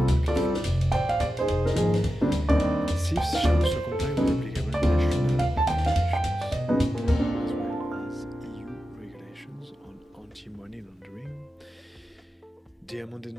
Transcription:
0.08 upright bass D2, kick, hi-hat pedal, ride
0.26 grand piano F4 A4 D5, ride
0.36 upright bass A#1, grand piano G3 C4 F4 A4, kick, ride
0.54 snare
0.64 upright bass F1, kick, hi-hat pedal, ride
0.81 ride
0.92 upright bass A1, grand piano C5 D5 G5, kick, ride
1.09 grand piano F5, ride
1.20 upright bass A#1, grand piano D5, kick, hi-hat pedal, ride
1.37 grand piano D#4 G#4 C5, ride
1.48 upright bass F1, kick, ride
1.66 grand piano D#4 A#4, snare
1.75 upright bass G#1, grand piano F3 A#3 D#4 G#4, kick, hi-hat pedal, ride
1.94 snare, ride
2.04 upright bass A#1, kick, ride
2.21 grand piano D3 G3 C4 D4
2.31 upright bass D2, kick, hi-hat pedal, ride
2.49 grand piano D#2 G3 C4 D4 D#4 D5, kick, ride
2.60 ride
2.88 upright bass F2, kick, hi-hat pedal, ride
3.05 ride
3.16 upright bass D2, grand piano G5, kick, ride
3.33 grand piano F5, snare, ride
3.43 upright bass D#2, grand piano D3 G3 C4 F4 D5, kick, hi-hat pedal, ride
3.61 grand piano C5, ride
3.71 upright bass F2, kick, ride
3.92 grand piano A4
3.99 upright bass A#1, kick, hi-hat pedal, ride
4.17 grand piano C#3 F#3 B3 D#4, ride
4.27 upright bass B1, kick, ride
4.55 upright bass C#2, kick, hi-hat pedal, ride
4.72 grand piano D5, ride
4.82 upright bass D#2, grand piano D3 G3 C4 F4, kick, ride
5.11 upright bass C2, kick, hi-hat pedal, ride
5.29 ride
5.39 upright bass D2, grand piano F5, kick, ride
5.57 grand piano A5, kick
5.67 upright bass D#2, grand piano G5, kick, hi-hat pedal, ride
5.77 snare
5.84 grand piano F5, snare, ride
5.95 upright bass F2, kick, ride
6.13 grand piano G5
6.24 upright bass G2, kick, hi-hat pedal, ride
6.41 grand piano D5, ride
6.52 upright bass B2, grand piano D#5, kick, ride
6.68 grand piano C#3 F#3 B3 D#4
6.79 upright bass A2, kick, hi-hat pedal, ride
6.95 grand piano A#2, ride
7.03 grand piano A#3
7.08 upright bass A#1, grand piano A#4, kick, crash
7.12 grand piano C4
7.20 grand piano D4
7.35 grand piano F4
7.42 grand piano A4
7.50 grand piano C5
7.60 grand piano F5
7.70 grand piano A5
7.80 grand piano C6
7.92 grand piano F6

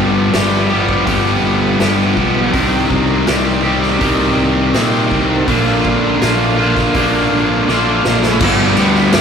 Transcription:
Already playing: fingered electric bass G1, overdriven electric guitar G2 D3 F3 G3 B3 G4
0.32 fingered electric bass G1, overdriven electric guitar F3 G3 B3 G4, snare, open hi-hat
0.70 overdriven electric guitar F3 G3 B3 G4
0.89 kick
1.05 fingered electric bass G1, overdriven electric guitar G2 D3 F3 G3 B3 G4, kick, open hi-hat
1.43 fingered electric bass G1
1.79 fingered electric bass G1, overdriven electric guitar F3 G3 B3 G4, snare, open hi-hat
2.17 fingered electric bass B1, kick
2.52 fingered electric bass C2, overdriven electric guitar C3 D#3 G3 C4 G4, kick, open hi-hat
2.90 fingered electric bass C2, kick
3.27 fingered electric bass C2, overdriven electric guitar D#3 G3 C4 G4, snare, open hi-hat
3.63 overdriven electric guitar G3 C4 G4
3.83 snare
4.00 fingered electric bass C2, overdriven electric guitar C3 D#3 G3 C4 G4, kick, open hi-hat
4.36 fingered electric bass C2
4.73 fingered electric bass A#2, overdriven electric guitar D#3 G3 C4 G4, snare, open hi-hat
5.11 fingered electric bass C2, kick
5.47 fingered electric bass A#1, overdriven electric guitar A#2 D3 A#3 D4 F4, kick, open hi-hat
5.85 kick
6.21 fingered electric bass A#1, overdriven electric guitar D3 A#3 D4 F4, snare, open hi-hat
6.58 overdriven electric guitar A#3 D4 F4
6.77 kick, snare
6.94 fingered electric bass A#1, overdriven electric guitar A#2 D3 A#3 D4 F4, kick, open hi-hat
7.32 fingered electric bass A#1
7.68 fingered electric bass A#1, overdriven electric guitar D3 A#3 D4 F4, snare
8.05 fingered electric bass A#1, snare
8.23 snare
8.40 fingered electric bass G1, overdriven electric guitar G2 D3 F3 G3 B3 G4, kick, crash
8.77 fingered electric bass D2, overdriven electric guitar F3 G3 B3 G4, ride
8.95 snare
9.13 fingered electric bass G2, overdriven electric guitar F3 G3 B3 G4, snare, ride

